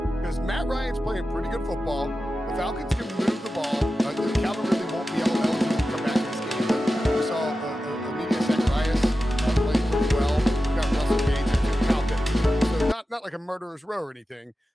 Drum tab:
RD |----------------|----------------|x-x-xxxxx-x-x-x-|x-x-xxx-x-xxxxxx|
SD |----------------|----------------|-o-oo----o--oo-o|-o-oo----ooooooo|
BD |----------------|----------------|o---------o-----|o---------------|

RD |x-x-xxxxx-x-x-x-|----------------|x-x-xxxxx-x-x-x-|x-x-xxx-x-x-x-x-|
SD |-o-oo----oo-oo-o|------------oooo|-o-oo----o--oo-o|-o-oo----o-o---o|
BD |o-------------o-|----------------|o---------o-----|o------------o--|

RD |x-x-xxxxx-x-x-x-|
SD |-o-oo----o--oo-o|
BD |o---------o-----|